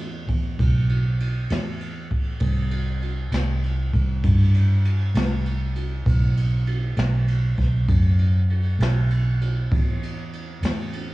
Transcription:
Already playing: E2
0.29 E2, kick, ride
0.59 B1, kick, ride
0.89 ride
1.20 ride
1.50 E2, snare, ride
1.81 ride
2.11 kick, ride
2.40 C2, kick, ride
2.71 ride
3.02 ride
3.31 C2, snare, ride
3.63 ride
3.93 C2, kick, ride
4.24 G2, kick, ride
4.54 ride
4.85 ride
5.14 C2, snare, ride
5.46 ride
5.76 ride
6.06 B1, kick, ride
6.37 ride
6.67 ride
6.97 B1, snare, ride
7.28 ride
7.58 B1, kick, snare, ride
7.88 F#2, kick, ride
8.19 ride
8.50 ride
8.79 B1, snare, ride
9.10 ride
9.41 ride
9.72 E2, kick, ride
10.03 ride
10.33 ride
10.62 E2, snare, ride
10.93 ride

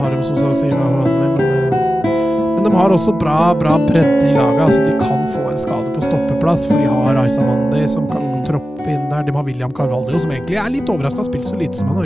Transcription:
0.04 D2 E4
0.36 C#4
0.71 E3 D4
1.05 E4
1.39 D2 G4
1.72 F#4
2.04 D2 E4
2.38 A3
2.70 E3 A3
3.37 D2 A3
3.69 D4
4.02 D2 C#4
4.35 A4
4.67 A3 G4
5.01 F#4
5.34 D2 E4
5.67 E4
6.01 D2 C#4
6.69 A3 D4
7.06 C#4
7.40 D2 A3
8.09 D2 F#4
8.43 D4
8.79 F#4
9.78 D2
10.12 E2 G4
10.79 B3
11.12 E2
11.45 F#2
11.78 G2

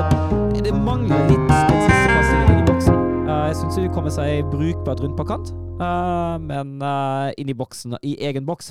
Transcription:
Already playing: F2 D#3 D#4 D#5
0.11 high conga
0.30 A#1 G#3 G#4, high conga
0.51 high conga
0.70 C#3 C#4, high conga
0.89 G#1, high conga
1.10 C#3 D#3 D#4
1.29 C3 C4, high conga
1.49 D#3, high conga
1.69 D#3 G#3 D#4, high conga
1.88 C2 G3 C4 G4, low conga
2.08 A#3
2.28 C3 C4
2.47 F2 E3 E4, low conga
2.67 C4 C5, low conga
2.86 F1 F3 C4 D#4 F4 G#4 C5, low conga

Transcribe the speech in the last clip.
Det, det mangler litt den siste pasningen inn i boksen. Uh, jeg syns de kommer seg brukbart rundt på kant, men uh, inn i boksen, i egen boks,